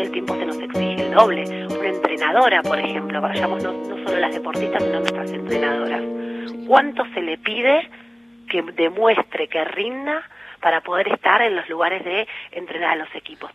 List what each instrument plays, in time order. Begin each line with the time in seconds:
Already playing: nylon-string guitar B3 D#4 A#4 C#5
0.04 shaker
0.27 nylon-string guitar D#4 A#4 C#5, shaker
0.51 shaker
0.74 nylon-string guitar F#3 D#4 A#4 C#5, shaker
0.97 nylon-string guitar D#4 A#4 C#5, shaker
1.22 shaker
1.46 shaker
1.69 nylon-string guitar C4 D#4 A#4 D5, shaker
1.94 shaker
2.18 shaker
2.42 shaker
2.64 nylon-string guitar G3 D#4 A#4 D5, shaker
2.89 shaker
3.36 nylon-string guitar D#4 A#4 C#5, shaker
3.60 nylon-string guitar B3, shaker
3.84 shaker
4.07 nylon-string guitar D#4 A#4 C#5, shaker
4.32 shaker
4.54 nylon-string guitar F#3 D#4 A#4 C#5, shaker
4.79 nylon-string guitar D#4 A#4 C#5, shaker
5.04 shaker
5.27 shaker
5.49 nylon-string guitar A#3 F4, shaker
5.53 nylon-string guitar A4 D5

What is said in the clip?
el tiempo se nos exige el doble. Una entrenadora, por ejemplo, vayamos no, no solo las deportistas, sino nuestras entrenadoras. ¿Cuánto se le pide que demuestre, que rinda para poder estar en los lugares de entrenar a los equipos?